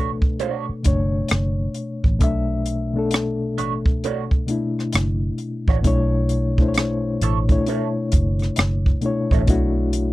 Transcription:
Already playing: fingered electric bass A1, reed electric piano B2 A3 D4 A4 B4 D5
0.22 kick
0.40 clean electric guitar G#3 D4 F#4 C#5, closed hi-hat
0.51 clean electric guitar A3
0.69 muted fingered electric bass stroke
0.83 fingered electric bass F#1, reed electric piano B2 A3 D4, kick, closed hi-hat
0.87 reed electric piano C#5
1.28 fingered electric bass F#1, cross-stick, closed hi-hat
1.74 closed hi-hat
2.04 fingered electric bass A1, kick
2.19 fingered electric bass B1, reed electric piano B2 A3 D4, kick, closed hi-hat
2.24 reed electric piano E5
2.66 closed hi-hat
2.94 reed electric piano B2 A3 D4
2.98 reed electric piano A4
3.11 cross-stick, closed hi-hat
3.58 fingered electric bass A1, clean electric guitar A3 D4 F#4 C#5, closed hi-hat
3.86 kick
4.04 clean electric guitar A3 D4 F#4 C#5, closed hi-hat
4.31 kick
4.46 reed electric piano B2 A3 D4, closed hi-hat
4.51 reed electric piano E4
4.79 cross-stick
4.92 fingered electric bass F#1, cross-stick, closed hi-hat
5.38 closed hi-hat
5.68 fingered electric bass A1, clean electric guitar A3 D4 F#4 C#5, kick
5.82 fingered electric bass B1, reed electric piano B2 A3 D4 E4, kick, closed hi-hat
5.87 reed electric piano C#5
6.29 closed hi-hat
6.57 reed electric piano B2 A3 D4 E4, kick
6.62 reed electric piano C5
6.68 reed electric piano C#5
6.74 cross-stick, closed hi-hat
7.21 fingered electric bass A1, clean electric guitar D4 E4 A4 C#5, closed hi-hat
7.48 reed electric piano B2 A3 D4 E4, kick, closed hi-hat
7.52 reed electric piano C#5
7.67 clean electric guitar D4 E4 A4 C#5, closed hi-hat
8.12 fingered electric bass F#1, kick, closed hi-hat
8.39 cross-stick, closed hi-hat
8.56 fingered electric bass F#1, cross-stick, closed hi-hat
8.86 kick
9.01 reed electric piano B2 A3 D4 E4, closed hi-hat
9.06 reed electric piano C#5
9.31 fingered electric bass A1, clean electric guitar D4 E4 A4 C#5, kick, closed hi-hat
9.46 fingered electric bass B1, reed electric piano B2 A3 D4 E4, kick, closed hi-hat
9.50 reed electric piano F#4
9.93 closed hi-hat

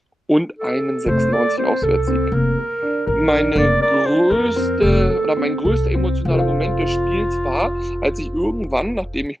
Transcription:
0.58 clarinet A4
1.06 upright bass F1, grand piano A3, clarinet C5
1.33 grand piano A4, clarinet D5
1.58 grand piano C4, clarinet C5
1.82 upright bass C2, grand piano A4, clarinet A4
2.07 grand piano C4
2.32 upright bass F1, grand piano A#3, clarinet A#4
2.58 grand piano A#4
2.82 grand piano D4
3.06 upright bass A#1, grand piano A#4, clarinet A#4
3.31 grand piano D4
3.55 upright bass F1, grand piano A#3, clarinet D5
3.81 grand piano A#4, clarinet D5
4.06 grand piano D4, clarinet C5
4.30 upright bass F2, grand piano A#4, clarinet A#4
4.56 grand piano C4
4.82 upright bass F1, grand piano A3, clarinet A4
5.10 grand piano A4
5.37 grand piano C4
5.65 upright bass C2, grand piano A4
5.95 grand piano C4
6.25 upright bass F1, grand piano F4, clarinet F4
6.30 grand piano A4 C5
6.38 grand piano F5

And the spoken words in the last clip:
und einen 96 Auswärtssieg meine größte oder mein größter emotionaler Moment des Spiels war, als ich irgendwann, nachdem ich